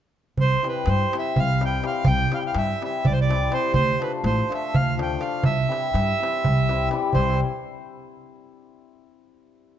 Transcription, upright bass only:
0.37 C2
0.87 G2
1.36 C2
2.06 C2
2.55 G2
3.05 C2
3.74 D2
4.24 A1
4.74 D2
5.44 C2
5.94 G2
6.45 C2
7.14 C2

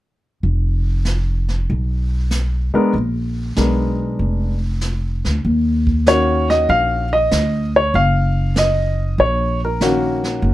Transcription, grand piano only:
2.74 G#3 B3 D4 A#4
3.57 G#3 B3 D4 A#4
6.07 D#3 A#3 C#4 F#4 C#5
6.50 D#5
6.70 F5
7.13 D#5
7.76 C#5
7.95 F5
8.58 D#5
9.20 C#5
9.65 A#4
9.81 D#3 A#3 C#4 F#4

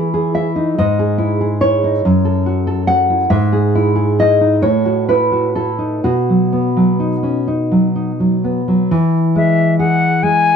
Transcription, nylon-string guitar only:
Already playing: E3 E4 B4
0.14 G#4
0.34 E4 E5
0.56 D#4
0.78 G#2 D#5
0.99 G#4
1.18 E4
1.41 G#4
1.61 E4 C#5
1.84 D#4
2.05 F#2
2.25 A4
2.46 F#4
2.67 A4
2.87 F#4 F#5
3.10 E4
3.30 G#2 E5
3.53 G#4
3.75 E4
3.95 G#4
4.19 E4 D#5
4.41 D#4
4.62 A2 C#5
4.85 F#4
5.09 E4 B4
5.32 F#4
5.55 E4 A4
5.79 D#4
6.04 B2 F#4
6.30 F#3
6.52 B3
6.77 F#3
7.00 D#4
7.23 C#4
7.48 D#4
7.72 F#3
7.96 D#4
8.20 F#3
8.44 B3
8.68 F#3
8.91 E3
9.36 G#3
9.79 G#4
10.23 G#3

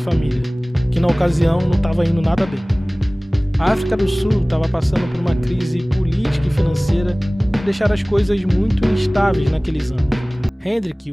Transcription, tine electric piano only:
Already playing: B2
0.11 B2
0.42 B2
0.75 B2
1.08 D3
1.41 B4
1.72 G3
2.04 G2
3.01 G2
3.35 G2
3.66 F#4
3.99 G4
4.30 B2
4.61 B2
4.95 B2
5.28 B2
5.59 B2
5.91 B2
6.25 D3
6.58 B4
6.89 G3
7.20 G2
8.18 G2
8.51 G2
8.82 F#4
9.15 G4
9.46 B2
9.78 B2
10.12 B2
10.44 B2

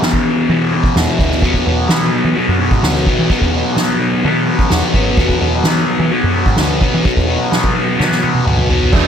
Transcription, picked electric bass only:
0.49 E3
0.96 E2
1.19 D2
1.42 E2
1.67 E2
1.90 E3
2.25 E3
2.49 F#2
2.71 G#2
2.83 D2
3.19 E3
3.42 E2
4.25 E3
4.72 E2
4.94 G#1
5.18 E2
5.41 E2
5.65 E3
6.00 E3
6.24 F#2
6.46 G#2
6.58 D2
6.94 E3
7.17 E2
8.00 E3
8.47 D2
8.71 E2
8.93 E1

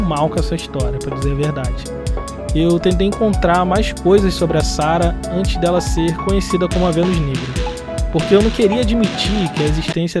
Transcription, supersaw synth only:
Already playing: F#2 C#3 A3 E4 G#4
3.33 D2 D3 F#4 A4
6.71 E2 B2 G#3 E4 B4

